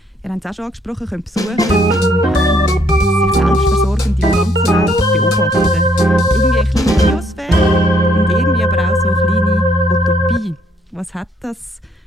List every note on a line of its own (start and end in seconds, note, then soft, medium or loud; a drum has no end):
1.36 snare medium
1.58 1.63 F4 medium
1.58 snare medium
1.69 2.32 F2 medium
1.69 1.88 F3 medium
1.69 1.88 G#3 medium
1.69 1.89 D#4 medium
1.69 1.89 G4 medium
1.69 1.91 G#4 medium
1.69 kick soft
1.69 open hi-hat soft
1.90 2.24 A#4 medium
1.90 snare soft
2.01 closed hi-hat soft
2.23 2.66 C4 medium
2.23 2.66 D#4 medium
2.23 2.66 F#4 medium
2.23 2.28 C5 medium
2.34 2.97 D2 medium
2.34 2.66 D5 medium
2.34 kick soft
2.34 open hi-hat soft
2.67 2.77 F#4 medium
2.67 cross-stick medium
2.67 closed hi-hat soft
2.89 3.84 G4 medium
2.89 kick soft
2.89 open hi-hat soft
3.00 3.31 G2 medium
3.00 kick soft
3.00 open hi-hat soft
3.33 3.64 C#2 medium
3.33 3.53 F3 medium
3.33 3.54 A#3 medium
3.33 3.54 C#4 medium
3.33 closed hi-hat medium
3.54 open hi-hat soft
3.66 4.29 C2 medium
3.66 kick soft
3.66 open hi-hat soft
3.99 cross-stick medium
3.99 closed hi-hat soft
4.21 4.33 F3 medium
4.21 4.33 G#3 medium
4.21 4.33 D#4 medium
4.21 4.33 E4 medium
4.21 4.33 G4 medium
4.21 open hi-hat soft
4.32 4.83 F2 medium
4.32 4.43 G#4 medium
4.32 kick soft
4.32 open hi-hat soft
4.56 4.66 A#4 medium
4.65 4.86 F3 medium
4.65 4.86 G#3 medium
4.65 4.86 D#4 medium
4.65 4.86 G4 medium
4.65 4.87 G#4 medium
4.65 closed hi-hat medium
4.87 4.93 F2 soft
4.87 5.00 A#4 medium
4.87 open hi-hat soft
4.98 5.49 G#2 medium
4.98 6.61 C5 loud
4.98 kick soft
4.98 open hi-hat soft
5.31 cross-stick medium
5.31 closed hi-hat medium
5.52 5.59 G#2 soft
5.52 5.65 F3 medium
5.52 5.65 G#3 medium
5.52 5.65 D#4 medium
5.52 5.65 G4 medium
5.52 open hi-hat soft
5.64 6.27 F2 medium
5.64 kick soft
5.64 open hi-hat soft
5.97 6.18 F3 medium
5.97 6.18 G#3 medium
5.97 6.18 D#4 medium
5.97 6.18 G4 medium
5.97 closed hi-hat medium
6.18 open hi-hat soft
6.30 6.81 C2 medium
6.30 kick soft
6.30 open hi-hat soft
6.75 snare medium
6.85 6.91 C2 soft
6.85 6.94 F3 medium
6.85 6.97 G#3 soft
6.85 6.97 D#4 medium
6.85 6.98 G4 medium
6.85 snare medium
6.96 7.09 F2 medium
6.96 7.09 F3 medium
6.96 7.10 C5 medium
6.96 kick medium
6.96 snare medium
7.01 7.12 G#3 medium
7.01 7.13 D#4 medium
7.07 7.15 G4 medium
7.49 10.36 F2 medium
7.49 10.95 F3 medium
7.49 10.37 C5 medium
7.49 kick medium
7.49 crash medium
7.54 11.00 G#3 medium
7.54 11.03 D#4 medium
7.61 11.07 G4 medium